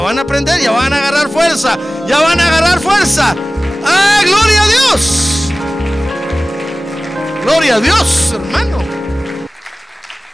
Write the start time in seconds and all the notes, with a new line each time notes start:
Already playing: D#3 C#4 F4 G#4
0.09 C#2 C#4 A#4
0.27 C#2
0.60 F3 G#3 C#4 F4 C#5
0.81 D#2
1.64 D#4 C5
2.33 D#2 F3 G#3 C#4 A#4
2.87 C#2
3.02 C#2 C#4 G#4
3.36 C#4 A#4
3.56 C#2
4.41 D#2
4.94 D2
5.08 D#2 C#4 G#4
5.44 F3 G#3 C#4
5.60 C#2 C#4 A#4
5.79 C#2
6.06 C5
6.11 F4 C#5
6.32 D#2
7.16 D#4 C5
7.85 D#2 C#4 A#4
8.19 F3 G#3 C#4
8.39 C#2
8.53 C#2 C#4 G#4
8.89 C#4 A#4
9.08 C#2